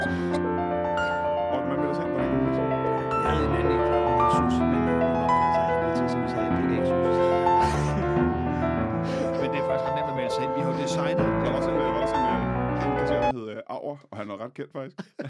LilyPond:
\new Staff \with { instrumentName = "Grand piano" } { \time 4/4 \key a \minor \tempo 4 = 111 << { r4. r16 f'''8 r4. r16 | r4. r16 e'''16 r4. r16 d'''16 | r4. r16 b''8 r4. r16 | r4. r16 a''16 r8. f'16 r8. e'16 |
r4. r16 a''8 r4. r16 | r4. r16 a''16 r4. r16 gis''16 | } \\ { f,16 f16 d'16 a'16 f''16 d''16 a''8 a''16 d''16 f''16 d'16 f16 d'16 f16 d'16 | c,16 c16 e'16 a'16 e''16 a'16 a''8 d,16 a,16 f'16 a'16 d''16 f''16 a''8 | e,16 b,16 e'16 gis'16 b'16 e''16 gis''8 gis''16 e''16 b'16 e'16 b,16 e'16 b,16 e'16 | f,16 c16 c'16 f'16 a'16 c''16 f''8 d,16 d16 d'8 e,16 b,16 d'8 |
a,16 e16 c'16 e'16 a'16 c''16 e''8 e''16 c''16 a'16 c'16 e16 c'16 e16 c'16 | <a,, a,>16 e16 c'16 e'16 a'16 c''16 e''8 b,,16 b,16 b16 d'16 gis'16 b'16 d''8 | } >> }